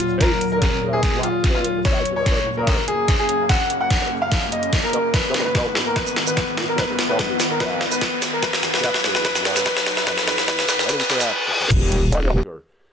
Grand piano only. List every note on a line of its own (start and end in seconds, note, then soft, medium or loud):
0.00 0.13 F4 medium
0.21 0.43 A#4 medium
0.52 0.82 A#4 medium
0.93 1.15 G#4 medium
1.23 1.46 F4 medium
1.55 1.77 F4 medium
1.85 2.08 C#5 medium
2.16 2.46 C#5 medium
2.57 2.80 A#4 medium
2.88 3.10 G#4 medium
3.19 3.42 G#4 medium
3.49 3.72 F#5 medium
3.81 4.10 F#5 medium
4.22 4.44 F5 medium
4.52 4.75 D#5 medium
4.83 5.06 A#4 medium
5.14 5.36 B4 medium
5.45 5.75 B4 medium
5.86 5.94 A#4 medium
5.96 6.19 B4 medium
6.27 6.57 B4 medium
6.68 6.77 A#4 medium
6.78 7.01 B4 medium
7.09 7.39 B4 medium
7.50 7.59 A#4 medium
7.60 7.83 B4 loud
7.92 8.21 B4 medium
8.33 8.41 A#4 medium
8.43 8.65 B4 medium
8.74 8.82 B4 medium
8.84 9.06 B4 loud
9.15 9.23 B4 medium
9.25 9.47 B4 loud
9.56 9.64 B4 medium
9.66 9.88 B4 loud
9.97 10.05 B4 medium
10.07 10.26 B4 medium
10.27 10.46 B4 loud
10.48 10.67 B4 loud
10.68 10.87 B4 loud
10.89 11.08 B4 loud
11.10 11.29 B4 loud